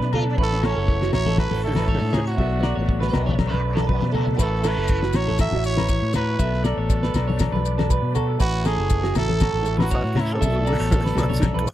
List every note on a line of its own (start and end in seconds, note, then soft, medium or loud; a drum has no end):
0.00 0.38 F#2 medium
0.00 0.35 B2 medium
0.00 0.43 F#3 medium
0.00 0.39 A3 medium
0.00 0.36 D4 medium
0.00 0.13 F#4 medium
0.00 0.13 B4 medium
0.00 0.37 B4 medium
0.00 0.37 D5 medium
0.00 6.37 E5 medium
0.00 snare soft
0.13 0.40 A4 medium
0.13 0.38 A4 medium
0.13 low conga medium
0.13 low agogo medium
0.37 0.73 A1 loud
0.37 1.36 A2 medium
0.37 2.36 C#4 medium
0.37 1.12 E4 medium
0.37 0.62 F#4 medium
0.37 0.62 B4 loud
0.37 2.36 C#5 medium
0.37 2.36 F#5 medium
0.37 kick medium
0.43 0.67 A4 loud
0.52 snare soft
0.63 1.37 F#4 medium
0.63 0.75 A4 medium
0.63 1.14 C#5 loud
0.63 snare medium
0.63 low agogo medium
0.76 1.10 F#1 medium
0.76 1.00 A4 medium
0.87 2.38 E3 medium
0.87 kick medium
1.02 1.26 F#4 medium
1.02 snare medium
1.13 1.48 A1 loud
1.13 1.63 E4 medium
1.13 1.37 C#5 loud
1.13 snare medium
1.13 low conga medium
1.13 low agogo medium
1.26 1.50 A4 medium
1.26 high conga medium
1.37 1.88 A2 medium
1.37 3.39 F#4 medium
1.37 1.62 B4 loud
1.37 kick medium
1.37 snare medium
1.37 high conga medium
1.37 low agogo medium
1.51 1.98 A1 medium
1.51 1.75 A4 medium
1.51 snare soft
1.51 high conga medium
1.64 2.36 E4 medium
1.64 2.15 A4 medium
1.76 1.88 B4 medium
1.76 snare medium
1.76 high conga medium
1.76 low agogo medium
1.88 2.12 G#2 medium
1.88 2.12 C#5 medium
1.88 kick medium
2.02 2.35 A2 loud
2.12 2.38 A2 medium
2.12 2.27 G#4 medium
2.12 2.37 C#5 medium
2.12 snare medium
2.12 low conga medium
2.12 low agogo medium
2.27 3.23 F#4 medium
2.37 2.73 B1 loud
2.37 3.38 B2 medium
2.37 4.39 A3 medium
2.37 2.62 D4 medium
2.37 4.37 B4 medium
2.37 4.38 D5 medium
2.37 2.62 E5 medium
2.37 kick medium
2.63 3.13 D4 medium
2.63 2.75 D5 medium
2.63 snare medium
2.63 low agogo medium
2.75 3.11 A1 loud
2.75 3.00 C#5 medium
2.87 3.88 F#3 medium
2.87 kick loud
3.00 3.25 B4 medium
3.00 snare medium
3.13 3.49 B1 loud
3.13 3.63 D4 medium
3.13 snare medium
3.13 low conga medium
3.13 low agogo medium
3.26 3.50 C#5 medium
3.26 high conga medium
3.26 low conga medium
3.38 4.38 F#2 medium
3.38 4.14 A4 medium
3.38 kick medium
3.38 snare medium
3.38 high conga medium
3.38 low agogo medium
3.51 3.99 B1 medium
3.51 3.75 B4 medium
3.51 high conga medium
3.65 4.37 D4 medium
3.75 3.87 A4 medium
3.75 snare medium
3.75 high conga medium
3.75 low agogo medium
3.87 4.42 F#3 medium
3.87 4.12 B4 medium
3.87 kick medium
3.87 high conga medium
4.02 4.36 B2 medium
4.02 snare soft
4.02 high conga medium
4.12 4.37 A4 medium
4.12 4.39 A4 medium
4.12 low conga medium
4.12 low agogo medium
4.27 low conga medium
4.38 4.74 A1 loud
4.38 5.39 A2 medium
4.38 5.14 C#4 medium
4.38 5.14 E4 medium
4.38 4.64 F#4 medium
4.38 4.63 B4 medium
4.38 6.39 C#5 medium
4.38 6.39 F#5 medium
4.38 kick medium
4.38 maracas medium
4.42 4.69 A4 loud
4.63 5.40 F#4 medium
4.63 4.76 A4 medium
4.63 snare medium
4.63 low agogo medium
4.63 maracas medium
4.68 5.18 B4 medium
4.76 5.10 F#1 medium
4.76 5.01 A4 medium
4.88 5.88 E3 medium
4.88 kick loud
4.88 maracas loud
5.02 5.26 F#4 medium
5.02 snare medium
5.13 5.48 A1 loud
5.13 5.27 C#4 medium
5.13 5.40 C#5 loud
5.13 snare medium
5.13 low agogo medium
5.13 maracas medium
5.27 5.63 E4 medium
5.27 5.51 A4 medium
5.27 high conga medium
5.38 6.37 A2 medium
5.38 6.15 F#4 medium
5.38 5.64 E5 loud
5.38 kick medium
5.38 snare medium
5.38 high conga medium
5.38 low agogo medium
5.38 maracas loud
5.51 5.98 A1 medium
5.51 5.76 F#4 medium
5.51 high conga medium
5.64 6.37 E4 medium
5.64 6.12 C#5 loud
5.64 maracas medium
5.77 5.88 B4 medium
5.77 snare medium
5.77 high conga medium
5.77 low agogo medium
5.88 6.39 E3 medium
5.88 6.13 C#5 medium
5.88 kick medium
5.88 maracas loud
6.02 6.36 A2 medium
6.13 6.42 F#4 medium
6.13 6.62 B4 loud
6.13 6.38 C#5 medium
6.13 snare medium
6.13 low conga medium
6.13 low agogo medium
6.13 maracas medium
6.39 6.74 B1 loud
6.39 7.40 B2 medium
6.39 8.39 A3 medium
6.39 8.14 A4 medium
6.39 8.39 B4 medium
6.39 8.39 D5 medium
6.39 6.63 E5 medium
6.39 muted clean electric guitar stroke medium
6.39 kick medium
6.39 maracas loud
6.53 snare soft
6.64 7.13 D4 medium
6.64 7.62 A4 medium
6.64 6.77 D5 medium
6.64 snare medium
6.64 low agogo medium
6.64 maracas medium
6.77 7.11 A1 medium
6.77 7.02 C#5 medium
6.90 7.89 F#3 medium
6.90 kick medium
6.90 maracas loud
7.03 7.27 B4 medium
7.03 snare medium
7.14 7.49 B1 loud
7.14 7.39 D4 medium
7.14 snare medium
7.14 low conga medium
7.14 low agogo medium
7.14 maracas medium
7.28 7.52 C#5 medium
7.28 high conga medium
7.39 7.64 D4 medium
7.39 muted clean electric guitar stroke medium
7.39 kick medium
7.39 snare medium
7.39 high conga medium
7.39 low agogo medium
7.39 maracas loud
7.52 7.99 B1 medium
7.52 7.77 B4 medium
7.52 high conga medium
7.65 8.37 D4 medium
7.65 maracas medium
7.78 7.89 A4 medium
7.78 snare medium
7.78 high conga medium
7.78 low agogo medium
7.89 8.43 F#3 medium
7.89 8.14 B4 medium
7.89 kick medium
7.89 maracas medium
8.02 8.36 B2 medium
8.15 8.27 F#4 medium
8.15 8.39 A4 medium
8.15 low conga medium
8.15 low agogo medium
8.15 maracas medium
8.27 8.40 A4 medium
8.38 8.75 A1 loud
8.38 9.40 A2 medium
8.38 10.15 C#4 medium
8.38 9.15 E4 medium
8.38 8.68 F#4 loud
8.38 8.64 B4 medium
8.38 10.39 C#5 medium
8.38 10.40 F#5 medium
8.38 kick medium
8.38 maracas medium
8.65 9.41 F#4 medium
8.65 9.16 G#4 loud
8.65 8.77 A4 medium
8.65 snare medium
8.65 low agogo medium
8.65 maracas medium
8.78 9.12 F#1 loud
8.78 9.02 A4 medium
8.89 9.89 E3 medium
8.89 kick medium
8.89 maracas medium
9.03 9.27 F#4 medium
9.03 snare medium
9.15 9.50 A1 loud
9.15 9.65 E4 medium
9.15 9.76 A4 loud
9.15 snare medium
9.15 low conga medium
9.15 low agogo medium
9.15 maracas medium
9.29 9.52 A4 medium
9.29 high conga medium
9.40 10.39 A2 medium
9.40 11.69 F#4 medium
9.40 kick medium
9.40 snare medium
9.40 high conga medium
9.40 low agogo medium
9.40 maracas medium
9.53 10.00 A1 medium
9.53 9.77 A4 medium
9.53 snare soft
9.66 10.39 E4 medium
9.66 maracas medium
9.78 9.90 B4 medium
9.78 snare medium
9.78 high conga medium
9.78 low agogo medium
9.83 10.22 F#4 loud
9.90 10.41 E3 medium
9.90 10.15 C#5 medium
9.90 kick medium
9.90 maracas medium
10.04 10.38 A2 medium
10.04 snare soft
10.15 10.39 C#4 medium
10.15 10.40 C#5 medium
10.15 snare medium
10.15 low conga medium
10.15 low agogo medium
10.20 10.35 E4 medium
10.33 11.69 A4 loud
10.40 10.76 B1 loud
10.40 11.42 B2 medium
10.40 11.69 A3 medium
10.40 10.67 D4 medium
10.40 11.69 D5 medium
10.40 10.65 E5 loud
10.40 11.69 B5 medium
10.40 kick medium
10.40 maracas medium
10.65 10.79 D5 medium
10.65 low agogo medium
10.65 maracas medium
10.79 11.13 A1 loud
10.79 11.04 C#5 medium
10.92 11.69 F#3 medium
10.92 kick medium
10.92 maracas medium
11.04 11.29 B4 medium
11.04 snare medium
11.16 11.52 B1 loud
11.16 11.42 D4 medium
11.16 snare medium
11.16 low conga medium
11.16 low agogo medium
11.16 maracas medium
11.29 11.54 C#5 medium
11.29 high conga medium
11.29 low conga medium
11.42 11.69 F#2 medium
11.42 11.68 D4 medium
11.42 kick loud
11.42 snare medium
11.42 high conga medium
11.42 low agogo medium
11.42 maracas loud
11.54 11.66 B1 medium
11.54 11.69 B4 medium
11.54 high conga medium